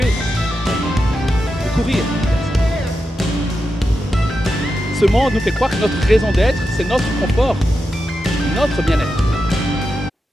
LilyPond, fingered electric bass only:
\new Staff \with { instrumentName = "Fingered electric bass" } { \clef bass \time 4/4 \key a \minor \tempo 4 = 95 a,,8 a,,8 e,8 c,8 e,8 a,,8 a,,8 g,,8 | e,4 a,,4 g,,8 a,,8 g,,4 | a,,8 a,,8 e,8 c,8 e,8 a,,8 a,,8 g,,8 | e,4 a,,4 g,,8 a,,8 g,,4 | }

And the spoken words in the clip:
là-dedans, de courir vers ça. Ce monde nous fait croire que notre raison d'être, c'est notre confort, notre bien-être.